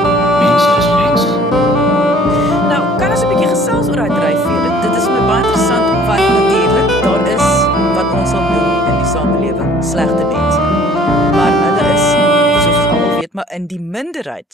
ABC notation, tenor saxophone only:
X:1
M:4/4
L:1/16
Q:"Swing" 1/4=163
K:Eb
V:1 name="Tenor saxophone"
D12 B,4 | C2 D4 E4 F6 | C8- C z3 D4 | =E2 F4 G4 =A2 E4 |
F2 G4 =A4 _c2 =C4 | D4 =E4 F8- | F8- F z3 C4 | D2 E4 F4 G6 |
D12 B,4 |]